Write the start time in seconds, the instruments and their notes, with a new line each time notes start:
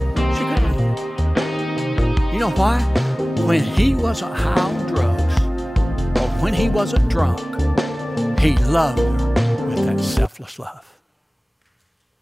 Already playing: analog synth bass C2, fm electric piano D#3 A#3 C4 A#4, analog synth pad C4 G4 D#5 A#5
0.15 analog synth bass C2, fm electric piano D#3 A#3 C4 G4, lead electric guitar C4, closed hi-hat
0.38 closed hi-hat
0.57 analog synth bass C2, kick, closed hi-hat
0.78 analog synth bass A#2, closed hi-hat
0.97 closed hi-hat
1.18 analog synth bass D#2, closed hi-hat
1.35 fm electric piano D#3 A#3 C4 G4, lead electric guitar D#4, snare, closed hi-hat
1.59 closed hi-hat
1.77 analog synth bass C3, closed hi-hat
1.98 analog synth bass A#2, kick, closed hi-hat
2.17 kick, closed hi-hat
2.39 closed hi-hat
2.56 analog synth bass C2, closed hi-hat
2.79 closed hi-hat
2.96 analog synth bass C3, snare, closed hi-hat
3.17 fm electric piano D#3 A#3 C4 G4, closed hi-hat
3.34 analog synth bass A2, fm electric piano D#3 A3 C4 F4, closed hi-hat
3.59 closed hi-hat
3.76 analog synth bass F1, analog synth pad F4 A5, kick, closed hi-hat
3.98 analog synth bass D#2, closed hi-hat
4.17 closed hi-hat
4.38 analog synth bass A1, closed hi-hat
4.55 fm electric piano D#3 A3 C4 F4, snare, closed hi-hat
4.79 closed hi-hat
4.96 analog synth bass F2, closed hi-hat
5.18 analog synth bass D#2, closed hi-hat
5.37 kick, closed hi-hat
5.58 closed hi-hat
5.76 analog synth bass A1, fm electric piano D#3 A3 C4 A4, kick, closed hi-hat
5.98 analog synth bass F1, closed hi-hat
6.16 snare, closed hi-hat
6.39 closed hi-hat
6.55 analog synth bass F1, fm electric piano D3 A#3 C4 A4, closed hi-hat
6.79 closed hi-hat
6.97 analog synth bass A#1, analog synth pad A#3 D5, kick, closed hi-hat
7.19 analog synth bass F2, closed hi-hat
7.38 closed hi-hat
7.59 analog synth bass D2, closed hi-hat
7.75 fm electric piano D3 A#3 C4 A4, snare, closed hi-hat
7.99 closed hi-hat
8.17 analog synth bass A#2, closed hi-hat
8.38 analog synth bass F2, kick, closed hi-hat
8.57 kick, closed hi-hat
8.79 closed hi-hat
8.95 analog synth bass A#1, fm electric piano D3 A#3 C4 A#4, closed hi-hat
9.19 closed hi-hat
9.36 analog synth bass A#2, snare, closed hi-hat
9.57 fm electric piano D3 A#3 C4 A4, closed hi-hat
9.76 analog synth bass G2, fm electric piano D#3 A#3 C4 G4, closed hi-hat
9.98 closed hi-hat
10.16 analog synth bass C2, analog synth pad C4 G4 D#5 A#5, kick, closed hi-hat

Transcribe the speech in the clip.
She couldn't leave him. You know why? When he wasn't high on drugs or when he wasn't drunk, he loved her with that selfless love.